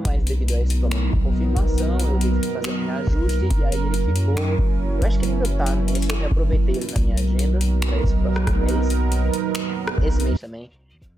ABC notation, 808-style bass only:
X:1
M:4/4
L:1/16
Q:1/4=139
K:B
V:1 name="808-style bass" clef=bass
B,,,8- B,,,2 B,,,4 B,,,2- | B,,,6 z6 B,,,3 F,, | F,,,4- F,,, F,,4- F,, F,,,4 F,,,2- | F,,,8- F,,,2 F,,,2 F,,,2 z2 |
B,,,8- B,,,2 B,,,4 B,,,2- | B,,,6 z6 B,,,3 F,, |]